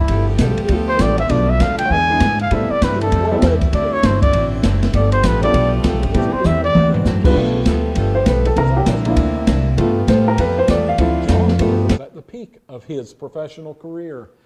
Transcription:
0.00 E4
0.08 G1 F3 G3 A3 B3 F4 G4 A4, kick, ride
0.38 B1 G3 B3 F4 A4, kick, snare, hi-hat pedal, ride
0.57 muted upright bass stroke, ride
0.68 D2 G3 B3 F4 A4, kick, ride
0.88 C5
0.99 A1 G3 A3 B3 D4 F4 G4 A4 D5, kick, snare, hi-hat pedal, ride
1.18 E5, ride
1.29 B1 B2 D3 F3 A3 B3 D4 F4 A4 D5, kick, ride
1.50 E5
1.60 D2 B2 F3 A3 D4 F5, kick, snare, hi-hat pedal, ride
1.78 G5, ride
1.90 E2 E3 G#3 B3 D4 E4 G#4 G#5, kick
2.10 G#3 B3 D4 E4 G#4
2.20 G#2 E3 B3 D4 G#4, kick, snare, hi-hat pedal, ride
2.39 F5, ride
2.51 A2 C3 G3 A3 B3 C4 E4 A4 E5, kick, ride
2.70 D5, muted upright bass stroke
2.82 G2 A2 G3 C4 E4 B4, kick, snare, hi-hat pedal, ride
3.01 A4, ride
3.12 F2 A2 G3 C4 E4, kick, ride
3.32 G3 B3 C4 E4 A4
3.42 E2 A2 G3 C4 E4, kick, snare, hi-hat pedal, ride
3.61 kick, ride
3.71 D2 D3 F#3 C4 D5, kick, ride
3.75 E4
3.93 C#5
4.03 G1 D3 F#3 C4 E4 C5, kick, snare, hi-hat pedal, ride
4.22 D5, kick, ride
4.33 A1 D3 F#3 C4 E4, kick, ride
4.63 F#1 D3 F#3 C4 E4, kick, snare, hi-hat pedal, ride
4.83 snare, ride
4.93 G1 F3 G3 A3 B3 F4 G4 A4 D5, kick, ride
5.12 C5, ride
5.23 A1 G3 B3 F4 A4 B4, kick, snare, hi-hat pedal, ride
5.43 G3 B3 D4 F4 A4 D5, ride
5.54 B1 G3 B3 F4 A4, kick, ride
5.83 D2 G3 B3 F4 A4, kick, snare, hi-hat pedal, ride
5.94 B1
6.03 G1, ride
6.14 A2 E3 G3 B3 C4 E4 G4 A4, kick, ride
6.33 C5, muted upright bass stroke
6.44 E2 A2 G3 C4 E4 E5, hi-hat pedal, mid tom
6.64 D5
6.75 D2 D3 F#3 C4 D4 E4 F#4, mid tom
6.94 floor tom
7.05 F#2 D3 F#3 C4 E4, snare, hi-hat pedal
7.24 G3 B3 D4 F4 B4, kick, crash
7.35 B1 F3 G3 A3 B3 F4 G4, kick
7.39 A4
7.66 D2 G3 B3 F4 A4, kick, snare, hi-hat pedal, ride
7.95 G1 G3 B3 F4 A4, kick, ride
8.15 C5
8.26 B1 G3 B3 F4 A4 B4, kick, snare, hi-hat pedal, ride
8.45 A4, ride
8.56 C2 C3 D3 A#3 C4 D4 E4 A#4, kick, ride
8.76 G4
8.86 A#1 C3 A#3 D4 E4, kick, snare, hi-hat pedal, ride
9.05 A#3 D4 E4, ride
9.16 D2 C3 A#3 D4 E4, kick, ride
9.47 C2 C3 A#3 D4 E4, kick, snare, hi-hat pedal, ride
9.76 G2 G3 A3 B3 F4 G4, kick, ride
9.80 A4
10.07 A2 G3 B3 F4 A4 C5, kick, snare, hi-hat pedal, ride
10.28 A#4
10.37 F2 G3 B3 F4 A4 B4, kick, ride
10.58 C5
10.68 E2 G3 B3 F4 A4 D5, kick, snare, hi-hat pedal, ride
10.88 F5
10.98 D2 D3 F3 C4 E4 F4 A4, kick, ride
11.28 F2 D3 C4 F4 A4, kick, snare, hi-hat pedal, ride
11.48 snare
11.59 G2 F3 G3 A3 B3 F4 G4 A4, kick, ride
11.89 F2 G3 B3 F4 A4, kick, snare, hi-hat pedal, ride

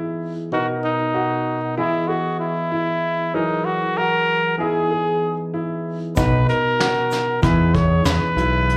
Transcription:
Already playing: E3 B3 D#4 E4 G#4
0.52 B2 B3 D#4 F#4 A#4
0.84 D#4
1.14 F#4
1.77 E3 B3 E4 G#4 D#5
2.08 F#4 G#4
2.40 E4
2.72 E4
3.34 E3 F#3 D#4 G#4 A#4
3.65 F#4
3.97 F#4 A#4
4.58 E3 B3 D#4 E4 G#4
4.91 G#4
5.54 E4
6.16 B1 B2 B3 D#4 F#4 B4, kick, closed hi-hat, shaker
6.49 A#4, closed hi-hat
6.80 F#4, snare, closed hi-hat
7.11 snare, closed hi-hat, shaker
7.41 E2 E3 B3 D#4 E4 G#4 B4, kick, closed hi-hat, shaker
7.75 G#4 C#5, kick, closed hi-hat
8.05 E2 B4, snare, closed hi-hat, shaker
8.36 B1 E4, closed hi-hat
8.69 closed hi-hat

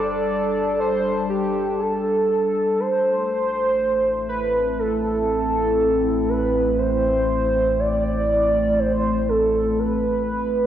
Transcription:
Already playing: G1 G3 D4 A4 D5 A5
0.80 C5
1.29 G4
1.80 A4
2.79 A1 A3 C5
3.09 E4
3.67 C4
4.29 B4
4.79 A4
6.29 B4
6.78 C5
7.79 D5
8.79 C5
9.29 A4
9.79 B4

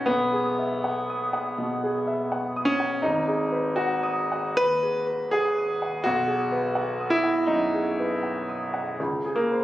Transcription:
0.06 B1 B3
0.33 G#4
0.59 E5
0.84 F#5
1.10 D#6
1.33 F#5
1.58 B2
1.84 G#4
2.07 E5
2.32 F#5
2.56 D#6
2.65 C#4
2.80 F#5
3.02 G#1 D#4
3.28 G#4
3.52 B4
3.76 F#4 F#5
4.03 D#6
4.32 F#5
4.57 D#2 B4
4.83 G#4
5.07 B4
5.31 G#4 F#5
5.58 D#6
5.82 F#5
6.04 B1 F#4
6.28 G#4
6.52 B4
6.75 F#5
7.00 D#6
7.10 E4
7.23 F#5
7.46 F#2 D#4
7.74 G#4
7.99 B4
8.23 F#5
8.49 D#6
8.74 F#5
9.00 C#2
9.26 G#4
9.36 A#3
9.51 C5

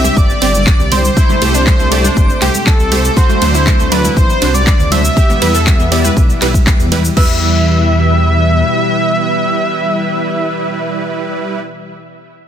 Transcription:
Already playing: C3 D3 G3 D4 G4 E5 D6 E6
0.04 G4, high conga, cabasa
0.17 G1 D5 D6, kick, cabasa
0.30 cabasa
0.42 G1 C4 G4 D5, open hi-hat, ride
0.55 high conga, cabasa
0.67 kick, clap, cabasa
0.79 C2, low conga, cabasa
0.92 C4 G4 C5 D5 C6, open hi-hat, ride, high conga
1.05 cabasa
1.17 A3 E4, kick, cabasa
1.29 A3, high conga, low conga, cabasa
1.42 C2 A3 G4 C5, open hi-hat, ride
1.54 D4, cabasa
1.67 A3, kick, clap, high conga, cabasa
1.79 C2 A3, cabasa
1.92 A3 G4 D5, open hi-hat, ride
2.04 D4, high conga, cabasa
2.17 G1, kick, low conga, cabasa
2.30 cabasa
2.42 C2 A3 G4 C5 G5, clap, open hi-hat, ride
2.55 high conga, cabasa
2.67 A4 A5, kick, clap, cabasa
2.79 C2, cabasa
2.91 A3 G4 C5, open hi-hat, ride, high conga
3.05 cabasa
3.17 C3 F#3 D4 F#4 C5 C6, kick, cabasa
3.29 A3, high conga, cabasa
3.42 D2 F#3 A3 D4 C5, open hi-hat, ride
3.54 E4, cabasa
3.67 A3, kick, clap, high conga, cabasa
3.79 D2 A3, cabasa
3.92 F#3 A3 D4 B4 D5 B5, open hi-hat, ride
4.04 E4, high conga, cabasa
4.17 A1 C5 C6, kick, cabasa
4.30 cabasa
4.42 C2 F#3 D4 C5, open hi-hat, ride
4.54 D5 D6, high conga, cabasa
4.67 kick, clap, cabasa
4.79 D2, low conga, cabasa
4.91 F#3 D4 C5 E5 E6, open hi-hat, ride, high conga
5.05 cabasa
5.17 B2 E3 G3 E4 G4, kick, cabasa
5.29 B3, high conga, low conga, cabasa
5.42 E2 G3 B3 E4 B4, open hi-hat, ride
5.54 A4, cabasa
5.67 B3, kick, clap, high conga, cabasa
5.79 E2 B3, cabasa
5.92 G3 B3 E4 D5, open hi-hat, ride
6.04 B4, high conga, cabasa
6.17 B1, kick, low conga, cabasa
6.30 cabasa
6.42 B1 G3 E4 B4, clap, open hi-hat, ride
6.54 kick, high conga, cabasa
6.67 kick, clap, cabasa
6.79 E2, cabasa
6.92 G3 E4 B4, open hi-hat, ride, high conga
7.05 cabasa
7.17 E2 B2 E3 G3 E4 G4 B4 E5 E6, kick, crash

